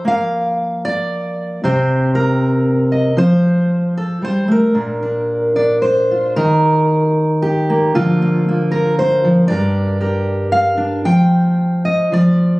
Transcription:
0, 0, Header, 1, 2, 480
1, 0, Start_track
1, 0, Key_signature, -2, "major"
1, 0, Tempo, 521286
1, 48, Time_signature, 3, 2, 24, 8
1, 3407, Tempo, 532387
1, 6767, Tempo, 514580
1, 9647, Tempo, 535714
1, 11515, End_track
2, 0, Start_track
2, 0, Title_t, "Steel-string acoustic guitar"
2, 0, Program_c, 0, 25
2, 0, Note_on_c, 0, 53, 57
2, 44, Note_on_c, 0, 58, 56
2, 70, Note_on_c, 0, 77, 81
2, 782, Note_on_c, 0, 74, 78
2, 1275, Note_off_c, 0, 77, 0
2, 1473, Note_off_c, 0, 58, 0
2, 1503, Note_off_c, 0, 53, 0
2, 1504, Note_off_c, 0, 74, 0
2, 1507, Note_on_c, 0, 48, 58
2, 1511, Note_on_c, 0, 60, 40
2, 1517, Note_on_c, 0, 72, 72
2, 1521, Note_on_c, 0, 67, 38
2, 1976, Note_off_c, 0, 72, 0
2, 1980, Note_on_c, 0, 70, 64
2, 2687, Note_on_c, 0, 75, 38
2, 2898, Note_off_c, 0, 75, 0
2, 2903, Note_off_c, 0, 60, 0
2, 2908, Note_off_c, 0, 67, 0
2, 2916, Note_on_c, 0, 53, 62
2, 2927, Note_off_c, 0, 70, 0
2, 2929, Note_off_c, 0, 48, 0
2, 2930, Note_on_c, 0, 72, 85
2, 3646, Note_off_c, 0, 72, 0
2, 3655, Note_on_c, 0, 69, 68
2, 3873, Note_off_c, 0, 53, 0
2, 3877, Note_on_c, 0, 55, 49
2, 3888, Note_off_c, 0, 69, 0
2, 3899, Note_on_c, 0, 72, 81
2, 4107, Note_off_c, 0, 55, 0
2, 4110, Note_on_c, 0, 57, 48
2, 4130, Note_off_c, 0, 72, 0
2, 4142, Note_on_c, 0, 70, 67
2, 4349, Note_on_c, 0, 46, 60
2, 4352, Note_on_c, 0, 62, 38
2, 4355, Note_off_c, 0, 57, 0
2, 4591, Note_off_c, 0, 62, 0
2, 4602, Note_on_c, 0, 62, 36
2, 5079, Note_off_c, 0, 62, 0
2, 5083, Note_on_c, 0, 74, 65
2, 5089, Note_on_c, 0, 62, 37
2, 5314, Note_off_c, 0, 74, 0
2, 5317, Note_on_c, 0, 72, 68
2, 5579, Note_off_c, 0, 70, 0
2, 5583, Note_on_c, 0, 65, 34
2, 5782, Note_off_c, 0, 46, 0
2, 5791, Note_off_c, 0, 62, 0
2, 5791, Note_off_c, 0, 65, 0
2, 5805, Note_off_c, 0, 72, 0
2, 5808, Note_on_c, 0, 70, 81
2, 5814, Note_on_c, 0, 51, 63
2, 6761, Note_off_c, 0, 70, 0
2, 6765, Note_on_c, 0, 67, 79
2, 7019, Note_on_c, 0, 58, 54
2, 7220, Note_off_c, 0, 51, 0
2, 7248, Note_off_c, 0, 67, 0
2, 7255, Note_on_c, 0, 65, 83
2, 7261, Note_on_c, 0, 50, 67
2, 7273, Note_off_c, 0, 58, 0
2, 7277, Note_on_c, 0, 53, 44
2, 7279, Note_on_c, 0, 58, 43
2, 7506, Note_off_c, 0, 58, 0
2, 7509, Note_on_c, 0, 58, 42
2, 7750, Note_off_c, 0, 58, 0
2, 7754, Note_on_c, 0, 58, 44
2, 7968, Note_on_c, 0, 70, 82
2, 8206, Note_off_c, 0, 70, 0
2, 8223, Note_on_c, 0, 72, 87
2, 8446, Note_off_c, 0, 65, 0
2, 8453, Note_off_c, 0, 53, 0
2, 8464, Note_on_c, 0, 53, 60
2, 8658, Note_off_c, 0, 50, 0
2, 8677, Note_off_c, 0, 72, 0
2, 8681, Note_on_c, 0, 74, 104
2, 8691, Note_off_c, 0, 53, 0
2, 8696, Note_on_c, 0, 43, 69
2, 8699, Note_off_c, 0, 58, 0
2, 8701, Note_on_c, 0, 62, 50
2, 8702, Note_on_c, 0, 67, 51
2, 8717, Note_on_c, 0, 70, 53
2, 9161, Note_off_c, 0, 67, 0
2, 9167, Note_off_c, 0, 70, 0
2, 9172, Note_on_c, 0, 67, 44
2, 9179, Note_on_c, 0, 70, 47
2, 9649, Note_off_c, 0, 74, 0
2, 9652, Note_on_c, 0, 77, 95
2, 9869, Note_off_c, 0, 62, 0
2, 9879, Note_on_c, 0, 62, 57
2, 10093, Note_off_c, 0, 62, 0
2, 10100, Note_off_c, 0, 67, 0
2, 10104, Note_off_c, 0, 70, 0
2, 10125, Note_off_c, 0, 77, 0
2, 10129, Note_on_c, 0, 79, 102
2, 10132, Note_off_c, 0, 43, 0
2, 10133, Note_on_c, 0, 53, 64
2, 10840, Note_off_c, 0, 79, 0
2, 10844, Note_on_c, 0, 75, 77
2, 11075, Note_off_c, 0, 53, 0
2, 11086, Note_off_c, 0, 75, 0
2, 11086, Note_on_c, 0, 53, 65
2, 11099, Note_on_c, 0, 74, 85
2, 11515, Note_off_c, 0, 53, 0
2, 11515, Note_off_c, 0, 74, 0
2, 11515, End_track
0, 0, End_of_file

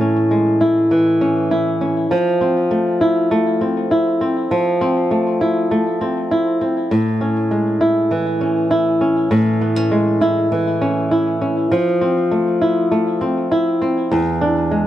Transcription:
0, 0, Header, 1, 2, 480
1, 0, Start_track
1, 0, Tempo, 600000
1, 1689, Time_signature, 4, 2, 24, 8
1, 11893, End_track
2, 0, Start_track
2, 0, Title_t, "Nylon-string guitar"
2, 0, Program_c, 0, 24
2, 0, Note_on_c, 0, 45, 85
2, 0, Note_on_c, 0, 52, 68
2, 0, Note_on_c, 0, 56, 66
2, 0, Note_on_c, 0, 64, 71
2, 7, Note_on_c, 0, 61, 66
2, 238, Note_off_c, 0, 56, 0
2, 248, Note_on_c, 0, 56, 64
2, 484, Note_off_c, 0, 64, 0
2, 487, Note_on_c, 0, 64, 66
2, 726, Note_off_c, 0, 52, 0
2, 729, Note_on_c, 0, 52, 70
2, 960, Note_off_c, 0, 61, 0
2, 970, Note_on_c, 0, 61, 66
2, 1206, Note_off_c, 0, 64, 0
2, 1210, Note_on_c, 0, 64, 78
2, 1440, Note_off_c, 0, 61, 0
2, 1449, Note_on_c, 0, 61, 61
2, 1685, Note_off_c, 0, 52, 0
2, 1688, Note_off_c, 0, 45, 0
2, 1688, Note_on_c, 0, 53, 84
2, 1736, Note_off_c, 0, 56, 0
2, 1737, Note_off_c, 0, 61, 0
2, 1928, Note_on_c, 0, 60, 64
2, 2167, Note_on_c, 0, 57, 65
2, 2405, Note_off_c, 0, 64, 0
2, 2408, Note_on_c, 0, 64, 68
2, 2646, Note_off_c, 0, 57, 0
2, 2650, Note_on_c, 0, 57, 79
2, 2879, Note_off_c, 0, 60, 0
2, 2889, Note_on_c, 0, 60, 66
2, 3126, Note_off_c, 0, 64, 0
2, 3130, Note_on_c, 0, 64, 68
2, 3360, Note_off_c, 0, 60, 0
2, 3369, Note_on_c, 0, 60, 65
2, 3600, Note_off_c, 0, 53, 0
2, 3609, Note_on_c, 0, 53, 84
2, 3840, Note_off_c, 0, 60, 0
2, 3850, Note_on_c, 0, 60, 67
2, 4084, Note_off_c, 0, 57, 0
2, 4088, Note_on_c, 0, 57, 64
2, 4325, Note_off_c, 0, 64, 0
2, 4328, Note_on_c, 0, 64, 64
2, 4567, Note_off_c, 0, 57, 0
2, 4570, Note_on_c, 0, 57, 73
2, 4800, Note_off_c, 0, 60, 0
2, 4809, Note_on_c, 0, 60, 66
2, 5048, Note_off_c, 0, 64, 0
2, 5051, Note_on_c, 0, 64, 73
2, 5280, Note_off_c, 0, 60, 0
2, 5290, Note_on_c, 0, 60, 64
2, 5529, Note_off_c, 0, 53, 0
2, 5530, Note_on_c, 0, 45, 90
2, 5577, Note_off_c, 0, 60, 0
2, 5768, Note_on_c, 0, 61, 62
2, 6006, Note_off_c, 0, 57, 0
2, 6009, Note_on_c, 0, 56, 63
2, 6243, Note_off_c, 0, 64, 0
2, 6247, Note_on_c, 0, 64, 67
2, 6488, Note_on_c, 0, 52, 68
2, 6718, Note_off_c, 0, 61, 0
2, 6727, Note_on_c, 0, 61, 63
2, 6963, Note_off_c, 0, 64, 0
2, 6966, Note_on_c, 0, 64, 72
2, 7199, Note_off_c, 0, 61, 0
2, 7208, Note_on_c, 0, 61, 61
2, 7438, Note_off_c, 0, 45, 0
2, 7447, Note_on_c, 0, 45, 92
2, 7687, Note_off_c, 0, 61, 0
2, 7690, Note_on_c, 0, 59, 66
2, 7809, Note_off_c, 0, 59, 0
2, 7809, Note_on_c, 0, 61, 55
2, 7922, Note_off_c, 0, 56, 0
2, 7931, Note_on_c, 0, 56, 71
2, 8168, Note_off_c, 0, 64, 0
2, 8171, Note_on_c, 0, 64, 69
2, 8411, Note_off_c, 0, 52, 0
2, 8414, Note_on_c, 0, 52, 72
2, 8643, Note_off_c, 0, 61, 0
2, 8652, Note_on_c, 0, 61, 73
2, 8888, Note_off_c, 0, 64, 0
2, 8891, Note_on_c, 0, 64, 72
2, 9122, Note_off_c, 0, 61, 0
2, 9132, Note_on_c, 0, 61, 65
2, 9368, Note_off_c, 0, 45, 0
2, 9369, Note_off_c, 0, 52, 0
2, 9372, Note_on_c, 0, 53, 85
2, 9418, Note_off_c, 0, 56, 0
2, 9418, Note_off_c, 0, 61, 0
2, 9611, Note_on_c, 0, 60, 64
2, 9852, Note_on_c, 0, 57, 67
2, 10089, Note_off_c, 0, 64, 0
2, 10092, Note_on_c, 0, 64, 66
2, 10322, Note_off_c, 0, 57, 0
2, 10332, Note_on_c, 0, 57, 73
2, 10559, Note_off_c, 0, 60, 0
2, 10569, Note_on_c, 0, 60, 67
2, 10809, Note_off_c, 0, 64, 0
2, 10812, Note_on_c, 0, 64, 74
2, 11043, Note_off_c, 0, 60, 0
2, 11053, Note_on_c, 0, 60, 64
2, 11290, Note_off_c, 0, 53, 0
2, 11292, Note_on_c, 0, 40, 91
2, 11338, Note_off_c, 0, 57, 0
2, 11339, Note_off_c, 0, 60, 0
2, 11531, Note_on_c, 0, 62, 70
2, 11555, Note_off_c, 0, 64, 0
2, 11770, Note_on_c, 0, 56, 68
2, 11893, Note_off_c, 0, 40, 0
2, 11893, Note_off_c, 0, 56, 0
2, 11893, Note_off_c, 0, 62, 0
2, 11893, End_track
0, 0, End_of_file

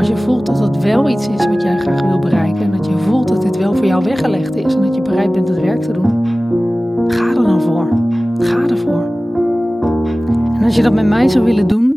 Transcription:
0, 0, Header, 1, 2, 480
1, 0, Start_track
1, 0, Tempo, 927357
1, 1203, Time_signature, 4, 2, 24, 8
1, 3127, Tempo, 943396
1, 6016, End_track
2, 0, Start_track
2, 0, Title_t, "Upright piano"
2, 0, Program_c, 0, 0
2, 0, Control_c, 0, 64, 127
2, 0, Note_on_c, 0, 41, 47
2, 0, Note_on_c, 0, 49, 36
2, 0, Note_on_c, 0, 53, 36
2, 5, Note_on_c, 0, 56, 36
2, 240, Note_off_c, 0, 49, 0
2, 248, Note_on_c, 0, 49, 40
2, 476, Note_off_c, 0, 56, 0
2, 483, Note_on_c, 0, 56, 45
2, 701, Note_off_c, 0, 53, 0
2, 723, Note_on_c, 0, 80, 51
2, 725, Note_on_c, 0, 53, 42
2, 957, Note_off_c, 0, 49, 0
2, 965, Note_on_c, 0, 49, 37
2, 1181, Note_off_c, 0, 41, 0
2, 1182, Note_off_c, 0, 56, 0
2, 1182, Note_off_c, 0, 80, 0
2, 1189, Note_off_c, 0, 53, 0
2, 1196, Note_off_c, 0, 49, 0
2, 1205, Note_on_c, 0, 44, 50
2, 1211, Control_c, 0, 64, 0
2, 1311, Control_c, 0, 64, 127
2, 1446, Note_on_c, 0, 51, 40
2, 1686, Note_on_c, 0, 54, 41
2, 1926, Note_on_c, 0, 60, 41
2, 2160, Note_off_c, 0, 51, 0
2, 2167, Note_on_c, 0, 51, 38
2, 2399, Note_off_c, 0, 60, 0
2, 2407, Note_on_c, 0, 60, 43
2, 2625, Note_off_c, 0, 54, 0
2, 2643, Note_on_c, 0, 54, 40
2, 2878, Note_off_c, 0, 51, 0
2, 2885, Note_on_c, 0, 51, 34
2, 3107, Note_off_c, 0, 44, 0
2, 3108, Note_off_c, 0, 60, 0
2, 3112, Note_off_c, 0, 54, 0
2, 3119, Note_off_c, 0, 51, 0
2, 3126, Note_on_c, 0, 46, 49
2, 3134, Control_c, 0, 64, 0
2, 3218, Control_c, 0, 64, 127
2, 3364, Note_on_c, 0, 53, 35
2, 3601, Note_on_c, 0, 58, 36
2, 3844, Note_on_c, 0, 63, 38
2, 4061, Note_off_c, 0, 46, 0
2, 4062, Note_off_c, 0, 53, 0
2, 4067, Note_off_c, 0, 58, 0
2, 4076, Note_off_c, 0, 63, 0
2, 4079, Note_on_c, 0, 46, 44
2, 4089, Control_c, 0, 64, 0
2, 4168, Control_c, 0, 64, 127
2, 4324, Note_on_c, 0, 53, 39
2, 4566, Note_on_c, 0, 62, 36
2, 4810, Note_on_c, 0, 65, 38
2, 5028, Note_off_c, 0, 46, 0
2, 5030, Note_off_c, 0, 53, 0
2, 5035, Note_off_c, 0, 62, 0
2, 5043, Note_off_c, 0, 65, 0
2, 5050, Note_on_c, 0, 39, 47
2, 5055, Control_c, 0, 64, 0
2, 5156, Control_c, 0, 64, 127
2, 5284, Note_on_c, 0, 46, 35
2, 5525, Note_on_c, 0, 51, 36
2, 5765, Note_on_c, 0, 54, 36
2, 5997, Note_off_c, 0, 46, 0
2, 6016, Note_off_c, 0, 39, 0
2, 6016, Note_off_c, 0, 51, 0
2, 6016, Note_off_c, 0, 54, 0
2, 6016, End_track
0, 0, End_of_file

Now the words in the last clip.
als je voelt dat het wel iets is wat jij graag wil bereiken en dat je voelt dat dit wel voor jou weggelegd is en dat je bereid bent het werk te doen, ga er dan voor. Ga ervoor. En als je dat met mij zou willen doen,